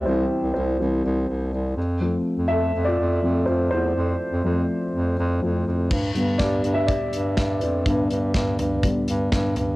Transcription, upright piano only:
X:1
M:4/4
L:1/16
Q:1/4=123
K:Gmix
V:1 name="Upright piano"
[Ec]4 [Ec]8 z4 | z4 [Ae]3 [Fd]4- [Fd] [Fc]2 [Ec]2- | [Ec]8- [Ec]2 z6 | z4 [Gd]3 [Ge] [Gd]6 [DB]2- |
[DB]2 z12 z2 |]
V:2 name="Upright piano" clef=bass
[E,G,C]6 [E,G,C]2 z8 | [F,A,C]6 z4 [F,A,C]2 z4 | z4 [F,A,C]6 z2 [F,A,C]2 z2 | z2 [D,G,B,]2 z12 |
[D,G,B,]6 z2 [D,G,B,]2 z6 |]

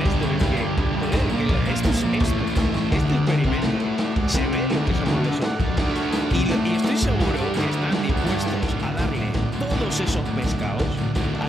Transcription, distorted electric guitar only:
X:1
M:4/4
L:1/8
Q:1/4=168
K:D
V:1 name="Distorted electric guitar" clef=bass
[G,,D,G,] [G,,D,G,] [G,,D,G,] [G,,D,G,] [G,,D,G,] [G,,D,G,] [G,,D,G,] [_B,,=F,_B,] | [_B,,=F,_B,] [B,,F,B,] [B,,F,B,] [B,,F,B,] [A,,E,A,] [A,,E,A,] [A,,E,A,] [A,,E,A,] | [D,,D,]3 [=C,=C] [A,,A,]3 [^G,,^G,] | [=C,=C]2 [D,,D,] [=F,,=F,] [D,,D,] z2 [F,,F,] |
[D,,D,]3 [=C,=C] [A,,A,]3 [^G,,^G,] | [G,,G,]2 [D,,D,]2 [G,,G,] [D,,D,] [G,,G,]2 | [D,,A,,D,] [D,,A,,] [D,,A,,] [D,,A,,] [D,,A,,] [D,,A,,] [D,,A,,D,] [D,,A,,D,] | [D,,A,,] [D,,A,,] [D,,A,,] [D,,A,,] [D,,A,,] [D,,A,,] [D,,A,,D,] [D,,A,,D,] |]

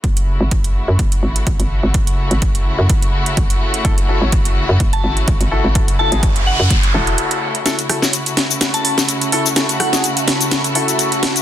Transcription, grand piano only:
X:1
M:4/4
L:1/16
Q:"Swing 16ths" 1/4=126
K:F#m
V:1 name="Grand piano"
z16 | z16 | [EFA] z [EFA] [EFc] z8 z2 [EFA] z | [EFA] z [EFA] [EFG] z6 [EFA]6 |
[EFA] z [EFA] [EFc] z8 z2 [EFA] z | [EFA] z [EFA] [EFG] z6 [EFA]6 |]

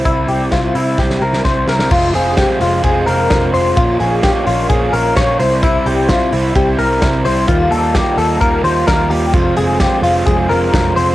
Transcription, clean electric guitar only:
X:1
M:4/4
L:1/8
Q:1/4=129
K:Fm
V:1 name="Clean electric guitar"
=E G F E G B c B | F A G F A B2 c | F A G F A B d c | =E G F E G B2 c |
F =A G A B c B G | F A G F A B2 c |]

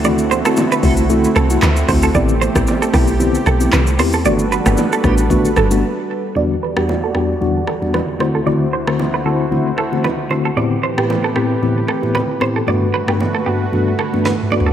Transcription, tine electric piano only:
X:1
M:4/4
L:1/16
Q:"Swing 16ths" 1/4=114
K:Dmix
V:1 name="Tine electric piano"
[A,CEF] z2 [A,CEF] z2 [A,CEF] z [A,CEF] z2 [A,CEF] z2 [A,CEF] z | [B,CEG] z2 [B,CEG] z2 [B,CEG] z [B,CEG] z2 [B,CEG] z2 [B,CEG] z | [A,B,DF] z2 [A,B,DF] z2 [A,B,DF] z [A,B,DF] z2 [A,B,DF] z4 | [E,,G,B,DF] z2 [E,,G,B,DF] z2 [E,,G,B,DF] z [E,,G,B,DF] z2 [E,,G,B,DF] z2 [D,A,CEF] z |
[D,A,CEF] z2 [D,A,CEF] z2 [D,A,CEF] z [D,A,CEF] z2 [D,A,CEF] z2 [D,A,CEF] z | [A,,B,CEG] z2 [A,,B,CEG] z2 [A,,B,CEG] z [A,,B,CEG] z2 [A,,B,CEG] z2 [A,,B,CEG] z | [G,,A,B,DF] z2 [G,,A,B,DF] z2 [G,,A,B,DF] z [G,,A,B,DF] z2 [G,,A,B,DF] z2 [G,,A,B,DF] z |]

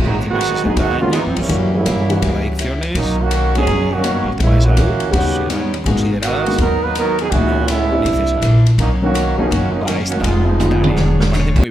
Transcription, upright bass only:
X:1
M:4/4
L:1/8
Q:"Swing" 1/4=165
K:Abdor
V:1 name="Upright bass" clef=bass
A,,,3 E,, E,,2- (3E,, G,, F,, | G,,2 =G,,2 D,,4 | =B,,,4 ^F,,,3 A,,, | B,,,2 =D,,2 E,,4 |
A,,,4 E,,4 | D,,4 =C,,2 B,,,2 | =B,,,3 =C,, ^F,,,4 | F,,,4 =E,,,4 |]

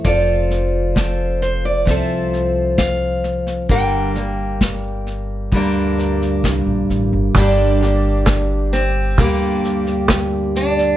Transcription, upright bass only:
X:1
M:4/4
L:1/16
Q:1/4=66
K:Gm
V:1 name="Upright bass" clef=bass
F,,,8 C,,8 | G,,,8 D,,4 C,, B,,, A,,, G,,, | G,,,8 D,,8 |]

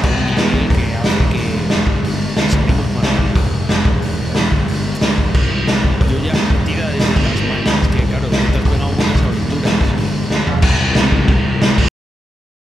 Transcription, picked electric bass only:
X:1
M:4/4
L:1/8
Q:1/4=181
K:Clyd
V:1 name="Picked electric bass" clef=bass
C,, C,, E,,2 =F,,, F,,, F,,, E,,, | E,,, E,,, E,,, G,,, G,,,2 D,, D,, | C,, C,, C,,2 =F,,, F,,, F,,, E,,, | E,,, E,,, E,,, G,,, G,,,2 D,, E,,, |
C,, C,, C,,2 =F,,, F,,, _E,, =E,,, | E,,, E,,, E,,, G,,, G,,,2 D,, E,,, | C,, C,, C,,2 =F,,, F,,, F,,, E,,, | E,,, E,,, E,,, G,,, G,,,2 D,, E,,, |
C,, C,, C,, C,, C,, C,, C,, G,,, |]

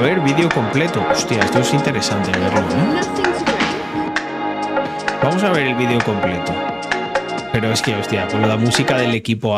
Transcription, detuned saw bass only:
X:1
M:4/4
L:1/8
Q:"Swing 16ths" 1/4=131
K:Gb
V:1 name="Detuned saw bass" clef=bass
D,,3 E,,4 D,, | D,,3 E,,2 G,,2 D,, | G,,,3 A,,,4 G,,, | G,,,3 A,,,2 B,,,3 |
G,,,3 A,,,4 G,,, |]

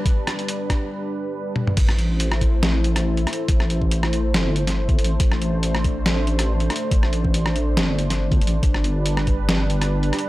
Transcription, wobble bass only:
X:1
M:4/4
L:1/8
Q:"Swing 16ths" 1/4=140
K:Am
V:1 name="Wobble bass" clef=bass
z8 | A,,,6- A,,, z | A,,,4 G,,,3 A,,, | A,,,6- A,,, z |
A,,,4 G,,,3 A,,, | G,,,6- G,,, z |]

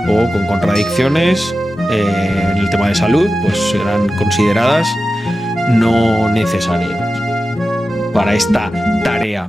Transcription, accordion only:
X:1
M:4/4
L:1/8
Q:1/4=104
K:Bbm
V:1 name="Accordion"
f2 e c3 e f | f2 a2 c2 a c' | b2 a f3 d f | f2 d c B2 f2 |]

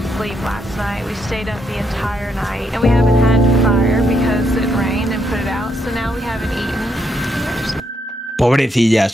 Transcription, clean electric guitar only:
X:1
M:4/4
L:1/8
Q:"Swing 16ths" 1/4=86
K:Bblyd
V:1 name="Clean electric guitar"
[G,CEFA]8 | [B,CDFA]8- | [B,CDFA]8 |]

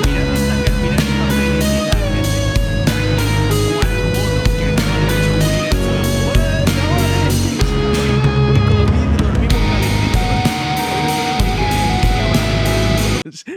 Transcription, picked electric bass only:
X:1
M:6/8
L:1/8
Q:3/8=63
K:G#m
V:1 name="Picked electric bass" clef=bass
C,,2 C,,4 | G,,,2 G,,,4 | G,,,2 G,,,4 | F,,,2 F,,,4 |
C,,2 C,,4 | G,,,2 G,,, z3 | G,,,2 G,,,4 |]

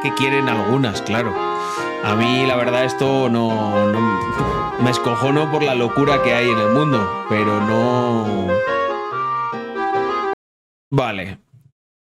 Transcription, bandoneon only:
X:1
M:3/4
L:1/16
Q:"Swing" 1/4=139
K:Ab
V:1 name="Bandoneon"
A8 z2 G/2 A/2 G | [K:Cphr] A4 B3 A F4 | G4 z6 c2 | B4 A3 G A2 B2 |
G4 z2 B2 c2 d2 | c4 B3 A B2 c2 | A4 z2 c2 d2 A2 | B4 z2 G2 (3G2 A2 G2 |]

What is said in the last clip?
que quieren algunas, claro. A mí la verdad esto no, no me escojono por la locura que hay en el mundo, pero no. Vale.